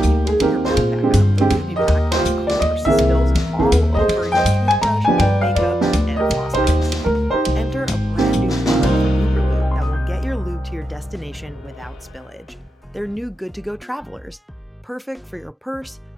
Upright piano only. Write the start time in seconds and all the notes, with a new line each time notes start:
Already playing: A#3 D#4 G4
0.27 G#4
0.41 D#3 A#3 C4 G4 A#4
0.65 F4 G#4 C5
1.03 D3 G#3 C4 G4
1.40 D3 G#3 C4 G4
1.76 G4 A#4 D#5
2.12 G4 C5
2.16 F4
2.47 D5
2.59 D#5
2.85 E3 A#3 C4 G#4 A#4 E5
3.59 E3 A#3 C4 G#4
3.94 G#4 D#5
3.99 C5
4.32 G5
4.36 C5 D#5
4.68 G#5
4.82 A#5
5.05 F3 B3 D4 G4 G#5
5.18 B4 D5 G5
5.41 F5
5.55 F4 B4 D5
5.81 F3 B3 D4 G4
6.16 G4 A#4 D#5
6.54 D#4 G4 C5
7.04 A#4
7.30 D#4 G4 C5
8.18 D#3 A#3 C4 G4
8.67 D#3 A#3 C4 F4
8.78 C3 G3
8.84 A#3 C5
8.90 D#4
9.36 G4
9.44 C5
9.51 D#5
9.62 G5
9.71 C6
9.82 D#6
9.93 G6